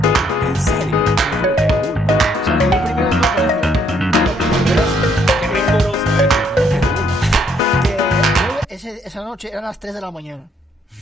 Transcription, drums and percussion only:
0.03 closed hi-hat medium
0.16 kick loud
0.16 clap loud
0.29 closed hi-hat soft
0.55 closed hi-hat medium
0.67 kick loud
0.81 closed hi-hat medium
1.06 closed hi-hat medium
1.18 kick loud
1.18 clap loud
1.32 closed hi-hat medium
1.58 closed hi-hat medium
1.69 kick loud
1.83 closed hi-hat medium
2.09 closed hi-hat medium
2.21 kick loud
2.21 clap loud
2.34 closed hi-hat soft
2.60 closed hi-hat medium
2.72 kick loud
2.86 closed hi-hat medium
3.11 closed hi-hat medium
3.24 kick loud
3.24 clap loud
3.37 closed hi-hat medium
3.63 closed hi-hat medium
3.75 kick loud
3.88 closed hi-hat medium
4.14 clap medium
4.14 closed hi-hat medium
4.26 kick loud
4.26 snare medium
4.40 snare medium
4.52 snare loud
4.65 snare medium
4.77 kick loud
4.77 crash loud
4.91 closed hi-hat medium
5.03 open hi-hat medium
5.16 closed hi-hat medium
5.29 kick loud
5.29 clap loud
5.29 closed hi-hat medium
5.42 closed hi-hat medium
5.54 open hi-hat medium
5.68 closed hi-hat soft
5.80 kick loud
5.80 closed hi-hat medium
5.93 closed hi-hat medium
6.06 open hi-hat medium
6.19 closed hi-hat soft
6.31 kick loud
6.31 clap loud
6.31 closed hi-hat medium
6.45 closed hi-hat medium
6.57 open hi-hat medium
6.70 closed hi-hat medium
6.82 kick loud
6.82 closed hi-hat medium
6.96 closed hi-hat medium
7.08 open hi-hat medium
7.22 closed hi-hat medium
7.34 kick loud
7.34 clap loud
7.34 closed hi-hat medium
7.48 closed hi-hat medium
7.59 open hi-hat medium
7.73 closed hi-hat soft
7.85 kick loud
7.85 closed hi-hat medium
7.98 closed hi-hat medium
8.11 open hi-hat medium
8.24 clap medium
8.24 closed hi-hat medium
8.36 kick loud
8.36 clap loud
8.36 closed hi-hat medium
8.50 closed hi-hat medium
8.62 open hi-hat medium

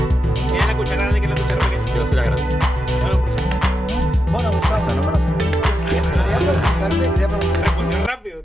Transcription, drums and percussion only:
0.10 kick loud
0.10 closed hi-hat medium
0.10 cabasa medium
0.23 mid tom medium
0.23 cabasa soft
0.36 open hi-hat loud
0.36 cabasa medium
0.49 closed hi-hat medium
0.49 cabasa soft
0.60 kick loud
0.60 clap loud
0.60 closed hi-hat medium
0.60 cabasa soft
0.86 open hi-hat loud
0.86 cabasa loud
0.99 closed hi-hat medium
0.99 cabasa soft
1.11 kick loud
1.11 closed hi-hat soft
1.11 cabasa medium
1.25 mid tom medium
1.25 cabasa soft
1.37 finger snap medium
1.37 open hi-hat loud
1.37 mid tom medium
1.37 cabasa loud
1.49 finger snap medium
1.49 closed hi-hat medium
1.49 cabasa soft
1.61 kick loud
1.61 clap loud
1.61 closed hi-hat medium
1.61 cabasa medium
1.75 cabasa soft
1.87 open hi-hat loud
1.87 cabasa loud
2.00 closed hi-hat medium
2.00 cabasa soft
2.12 kick loud
2.12 closed hi-hat soft
2.12 cabasa medium
2.25 mid tom loud
2.25 cabasa soft
2.37 open hi-hat loud
2.37 cabasa loud
2.51 closed hi-hat medium
2.51 mid tom medium
2.51 cabasa soft
2.62 kick loud
2.62 clap loud
2.62 closed hi-hat soft
2.62 cabasa medium
2.76 cabasa soft
2.88 open hi-hat loud
2.88 cabasa medium
3.01 closed hi-hat medium
3.01 cabasa soft
3.12 kick loud
3.12 closed hi-hat medium
3.12 cabasa medium
3.27 cabasa soft
3.38 finger snap medium
3.38 open hi-hat loud
3.38 mid tom medium
3.38 cabasa loud
3.51 finger snap medium
3.51 closed hi-hat medium
3.51 cabasa soft
3.63 kick loud
3.63 clap loud
3.63 closed hi-hat medium
3.63 cabasa medium
3.76 cabasa soft
3.88 open hi-hat loud
3.88 cabasa medium
4.01 closed hi-hat medium
4.01 mid tom medium
4.01 cabasa soft
4.13 kick loud
4.13 closed hi-hat medium
4.13 cabasa medium
4.27 mid tom loud
4.27 cabasa soft
4.38 open hi-hat loud
4.38 cabasa loud
4.52 closed hi-hat medium
4.52 cabasa soft
4.64 kick loud
4.64 clap loud
4.64 closed hi-hat medium
4.64 cabasa soft
4.89 open hi-hat loud
4.89 cabasa medium
5.02 closed hi-hat medium
5.02 cabasa soft
5.15 kick loud
5.15 closed hi-hat medium
5.15 cabasa medium
5.28 mid tom medium
5.28 cabasa soft
5.40 finger snap medium
5.40 open hi-hat loud
5.40 mid tom medium
5.40 cabasa medium
5.53 finger snap medium
5.53 closed hi-hat medium
5.53 cabasa soft
5.65 kick loud
5.65 clap loud
5.65 closed hi-hat medium
5.65 cabasa soft
5.79 cabasa soft
5.90 open hi-hat loud
5.90 cabasa medium
6.04 closed hi-hat medium
6.04 cabasa soft
6.15 kick loud
6.15 closed hi-hat medium
6.15 cabasa soft
6.29 mid tom loud
6.29 cabasa soft
6.41 open hi-hat loud
6.41 cabasa medium
6.54 closed hi-hat medium
6.54 mid tom medium
6.54 cabasa soft
6.65 kick loud
6.65 clap loud
6.65 closed hi-hat medium
6.65 cabasa soft
6.91 open hi-hat loud
6.91 cabasa medium
7.04 closed hi-hat medium
7.04 cabasa soft
7.16 kick loud
7.16 closed hi-hat medium
7.16 cabasa soft
7.30 cabasa soft
7.41 finger snap medium
7.41 open hi-hat loud
7.41 cabasa medium
7.55 finger snap medium
7.55 closed hi-hat medium
7.55 cabasa soft
7.66 kick loud
7.66 clap loud
7.66 closed hi-hat medium
7.66 cabasa medium
7.80 cabasa soft
7.92 open hi-hat loud
7.92 cabasa medium

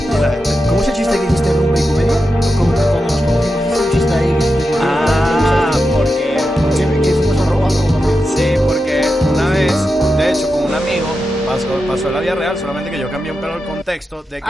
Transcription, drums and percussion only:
0.11 tambourine medium
0.45 tambourine medium
0.64 tambourine soft
0.78 tambourine soft
1.11 tambourine medium
1.29 tambourine soft
1.29 low conga medium
1.44 tambourine medium
1.76 tambourine medium
1.95 tambourine soft
2.09 tambourine medium
2.42 tambourine loud
2.62 tambourine soft
2.62 low conga medium
2.76 tambourine medium
3.09 tambourine medium
3.28 tambourine soft
3.42 tambourine soft
3.75 tambourine medium
3.93 tambourine soft
3.93 low conga medium
4.07 tambourine soft
4.41 tambourine medium
4.60 tambourine soft
4.72 tambourine soft
5.07 tambourine medium
5.25 tambourine soft
5.39 tambourine soft
5.72 tambourine medium
5.91 tambourine soft
6.06 tambourine medium
6.38 tambourine medium
6.56 tambourine soft
6.56 low conga medium
6.71 tambourine soft
7.04 tambourine medium
7.22 tambourine soft
7.37 tambourine soft
7.70 tambourine medium
7.89 tambourine soft
7.89 low conga medium
8.02 tambourine soft
8.36 tambourine medium
8.55 tambourine soft
8.68 tambourine medium
8.87 tambourine soft
9.03 tambourine medium
9.21 tambourine soft
9.21 low conga medium
9.35 tambourine medium
9.54 tambourine soft
9.68 tambourine medium
9.87 tambourine soft
10.01 tambourine soft
10.20 tambourine soft
10.34 tambourine medium
10.53 tambourine soft

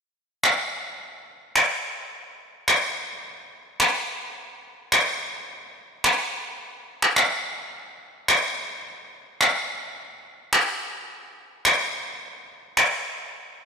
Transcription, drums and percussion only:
0.43 finger snap loud
1.56 finger snap loud
2.68 finger snap loud
3.80 finger snap loud
4.92 finger snap loud
6.04 finger snap loud
7.02 finger snap medium
7.16 finger snap loud
8.28 finger snap loud
9.41 finger snap loud
10.53 finger snap loud
11.65 finger snap loud
12.77 finger snap loud

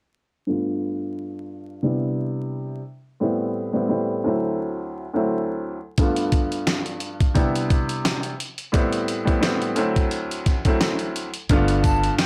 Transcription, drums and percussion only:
5.98 kick loud
5.98 closed hi-hat loud
6.16 closed hi-hat medium
6.32 kick medium
6.32 closed hi-hat medium
6.52 closed hi-hat soft
6.67 snare loud
6.67 snare medium
6.67 closed hi-hat medium
6.86 closed hi-hat soft
7.00 closed hi-hat medium
7.20 kick medium
7.20 closed hi-hat medium
7.35 kick medium
7.35 closed hi-hat medium
7.56 closed hi-hat medium
7.70 kick medium
7.70 closed hi-hat medium
7.89 closed hi-hat medium
8.05 snare loud
8.05 closed hi-hat medium
8.23 closed hi-hat medium
8.40 closed hi-hat medium
8.58 closed hi-hat medium
8.74 kick loud
8.74 closed hi-hat loud
8.93 closed hi-hat medium
9.08 closed hi-hat medium
9.27 kick medium
9.27 closed hi-hat soft
9.43 snare loud
9.43 closed hi-hat medium
9.62 closed hi-hat soft
9.76 closed hi-hat medium
9.96 kick loud
9.96 closed hi-hat medium
10.11 closed hi-hat medium
10.31 closed hi-hat medium
10.46 kick medium
10.46 snare soft
10.46 closed hi-hat medium
10.65 kick loud
10.65 closed hi-hat medium
10.81 snare loud
10.81 closed hi-hat medium
10.99 closed hi-hat soft
11.16 closed hi-hat medium
11.34 closed hi-hat medium
11.49 kick loud
11.49 closed hi-hat loud
11.68 closed hi-hat medium
11.84 kick medium
11.84 closed hi-hat medium
11.84 tambourine medium
12.03 closed hi-hat soft
12.18 snare loud
12.18 closed hi-hat medium

